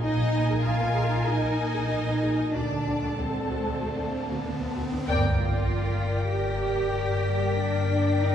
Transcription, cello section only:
0.01 D#4
0.65 F4
1.29 D#4
2.55 D4
3.19 C4
5.39 F4
6.33 G4
7.59 D4
8.23 D#4

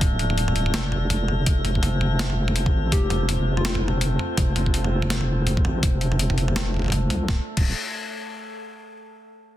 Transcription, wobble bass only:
0.01 D1
0.48 D1
0.74 F1
1.47 F1
2.74 A1
2.92 F1
3.39 F1
4.38 F1
5.65 A1
5.83 F1
6.30 F1
7.10 C2
7.28 D1
7.57 D1

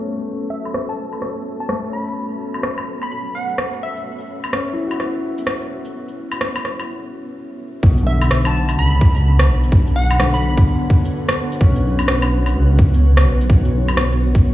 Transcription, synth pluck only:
0.50 E5
0.89 A5
1.60 A5
1.93 B5
3.03 B5
3.12 B5
3.35 F#5
3.83 E5
8.07 E5
8.47 A5
8.79 B5
9.96 F#5
10.34 B5
10.43 B5

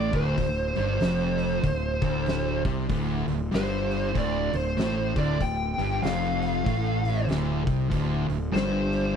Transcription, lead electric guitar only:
Already playing: D5
0.15 C5
3.55 C5
4.18 D5
4.55 C5
5.18 D5
5.42 G5
6.03 F5
8.53 C5

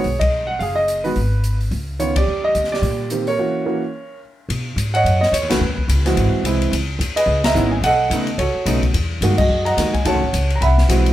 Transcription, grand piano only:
Already playing: G#4 C#5
0.19 D#5
0.47 F#5
0.59 G#4 F5
0.75 D#5
1.04 D#3 G#3 B3 F#4 B4
1.99 D#3 B3 C#4 F4 C#5
2.17 G4 D5
2.44 D#5
2.72 G4 D5
3.11 D#3 A#3 C4 G4
3.28 A#4 C#5
3.39 E3 A#3 C#4 F#4
3.66 E3 A#3 C#4 F#4
4.94 C#5 D#5 F#5
5.21 D#5
5.33 C#5
5.49 D#3 A3 C#4 F#4 B4
6.05 E3 G#3 C4 F#4
6.45 E3 G#3 C4 E4
7.16 G#4 B4 D#5
7.44 D#5 E5 A#5
7.55 D#3 B3 C#4 E4
7.71 G#5
7.84 A4 D#5 F#5
8.12 C#3 A3 B3 D#4
8.38 F#4 A4 C#5
8.66 C#3 A3 B3 D#4
9.23 D#3 G#3 A#3 F#4
9.38 F#4 G#4 D#5
9.65 D#5 F#5 A#5
9.78 D#3 G#3 A#3 F#4
9.94 G#5
10.05 D#3 A3 C#4 F#4 C#5 F#5 A5
10.56 A#5
10.62 E5 F#5 B5
10.89 E3 G#3 C4 F#4

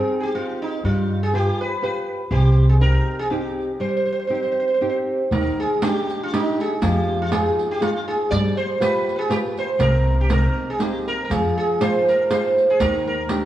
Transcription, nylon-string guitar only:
Already playing: C4 D#4 G5
0.34 C4 D#4 G4
0.85 G3
1.33 F4 G4 B4
1.82 F4 G4 B4
2.31 C3
2.80 C4 D#4 G4
3.31 C4 D#4 G4
3.80 G3
4.30 C4 D#4 G4
4.81 C4 D#4 G4
5.32 D#3
5.82 D4 D#4 G4
6.32 D4 D#4 G4
6.82 F3
7.31 D#4 F4 G#4
7.81 D#4 F4 G#4
8.31 G3
8.80 F4 G4 B4
9.29 F4 G4 B4
9.79 C3
10.29 A#3 C4 D#4
10.79 A#3 C4 D#4
11.30 F3
11.80 D#4 F4 G#4
12.30 D#4 F4 G#4
12.80 D#3
13.30 D4 D#4 G4

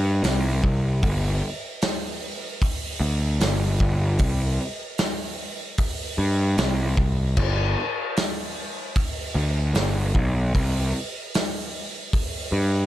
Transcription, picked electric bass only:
Already playing: G2
0.23 C2
0.64 C2
1.03 G1
3.00 D2
3.40 G1
3.80 G1
4.19 C2
6.18 G2
6.58 C2
6.97 C2
7.37 G1
9.35 D2
9.74 G1
10.15 B1
10.55 C2
12.52 G2

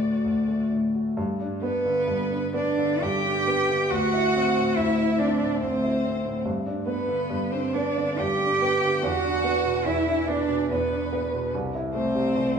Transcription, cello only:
Already playing: F#4
1.62 B3
2.55 D4
3.02 G4
3.90 F#4
4.77 E4
5.19 D4
5.61 C4
6.86 B3
7.51 C4
7.73 D4
8.18 G4
9.02 F#4
9.85 E4
10.27 D4
10.70 B3
11.94 C4

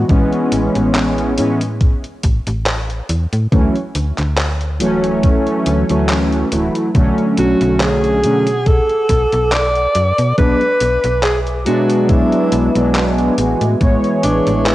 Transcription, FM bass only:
0.09 A1
0.52 A1
0.76 A1
1.38 A2
2.24 A1
2.47 A1
3.09 E2
3.33 A2
3.52 D2
3.95 D2
4.19 D2
4.81 D1
5.67 D2
5.90 D2
6.52 D1
6.95 B1
7.38 B1
7.61 B1
8.24 B2
9.09 B1
9.33 B1
9.95 F#2
10.19 B2
10.38 B1
10.81 B1
11.04 B1
11.67 B2
12.53 B1
12.76 B1
13.38 A1
13.61 A2
13.81 A1
14.24 A1
14.47 A1

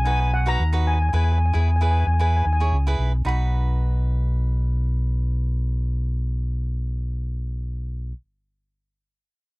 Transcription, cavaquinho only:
0.05 D#4 F#4 B4
0.46 D#4 F#4 B4
0.73 D#4 F#4 B4
1.13 E4 G#4 B4
1.53 E4 G#4 B4
1.81 E4 G#4 B4
2.19 E4 G#4 B4
2.60 E4 G#4 C#5
2.87 E4 G#4 B4
3.25 D#4 F#4 B4

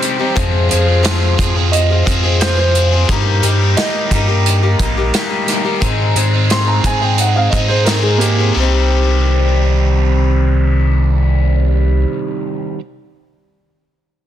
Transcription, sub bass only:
0.37 F2
0.73 F2
1.39 F2
2.07 F2
3.10 G2
3.43 G2
4.11 G2
4.79 A#1
5.82 G#2
6.15 G#2
6.84 G#2
7.53 G#2
8.56 C2

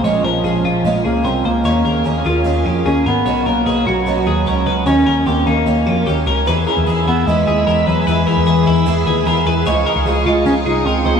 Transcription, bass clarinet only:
0.04 G#3
0.25 F3
0.85 G#3
1.05 A#3
1.25 C4
1.45 A#3
2.86 C#4
3.06 B3
3.47 A#3
3.86 F#3
4.86 C#4
5.26 C4
5.47 A#3
7.07 B3
7.27 G#3
7.87 F#3
8.07 E3
10.26 G#3
10.45 C#4
10.66 D#4
10.86 C4
11.15 A#3

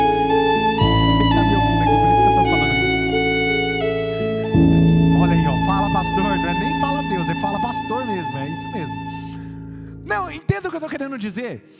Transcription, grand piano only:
Already playing: A1 C#4 D4 E4 A4
0.04 G#4
0.31 A4
0.55 A3
0.81 A1
1.07 D4
1.34 E4
1.60 D4
1.88 A4
2.17 F#4
2.48 E4
2.81 F#4
3.12 A4
3.47 G#4
3.83 A4
4.20 A3
4.54 A1 E2 E3 A3 C#4 E4

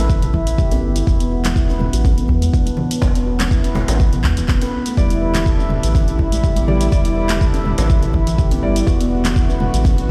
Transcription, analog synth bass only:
0.00 A1
0.83 G1
1.07 E1
1.93 A1
2.29 E2
3.02 E1
3.88 A1
4.24 E2
4.37 E1
4.97 E1
5.84 A1
6.92 E1
7.78 A1
8.63 G1
8.87 E1
9.74 A1

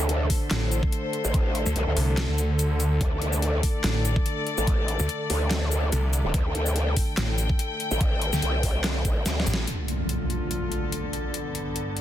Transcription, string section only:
Already playing: D3 A3 A4 C5
3.01 D5
6.34 G5
9.67 D2 D3 F4 A4
11.34 G2 B3

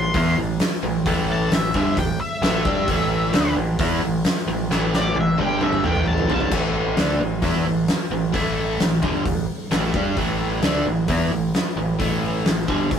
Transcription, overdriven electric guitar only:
0.15 E3 B3 E4
0.38 A2 E3
0.83 A2 E3
1.06 A2 E3 A3
1.52 A2 E3
1.75 G2 D3 G3
1.98 A2 E3
2.43 A2 E3 A3
2.66 G3 D4 G4
2.88 A2 E3 A3
3.33 D3 A3 D4
3.57 A2 E3
3.80 E3 B3 E4
4.03 A2 E3
4.48 A2 E3
4.71 A2 E3 A3
5.15 A2 E3
5.38 G2 D3 G3
5.60 G2 D3 G3
5.84 A2 E3 A3
6.29 G2 D3 G3
6.51 A2 E3 A3
6.97 D3 A3 D4
7.21 A2 E3
7.42 E3 B3 E4
7.65 A2 E3
8.11 A2 E3
8.32 A2 E3 A3
8.81 A2 E3
9.02 G2 D3 G3
9.26 A2 E3
9.71 A2 E3 A3
9.94 G3 D4 G4
10.17 A2 E3 A3
10.63 D3 A3 D4
10.87 A2 E3
11.08 E3 B3 E4
11.31 A2 E3
11.77 A2 E3
11.99 A2 E3 A3
12.46 A2 E3
12.68 G2 D3 G3
12.92 A2 E3

